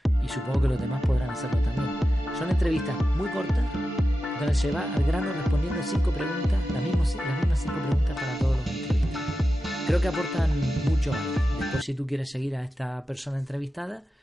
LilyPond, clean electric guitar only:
\new Staff \with { instrumentName = "Clean electric guitar" } { \time 4/4 \key d \dorian \tempo 4 = 122 << { r1 | r4. c''8 d''8 f''8 a''4 | r1 | r1 |
r1 | r2. d''8 g''8 | } \\ { r8 <d' f' a'>8 r4. <d' f' a'>8 r8 <d' f' a'>8 | r8 <d' f' a'>8 r4. <d' f' a'>8 r8 <d' f' a'>8 | r8 <d' f' a'>8 r4. <d' f' g'>8 r8 <d' f' b'>8 | r8 <d' f' b'>8 r4. <d' f' a'>8 r8 <d' f' a'>8 |
r8 <d' f' a'>8 r4. <d' f' a'>8 r8 <d' f' a'>8 | r8 <d' f' a'>8 r4. <d' f' a'>8 r8 <d' f' a'>8 | } >> }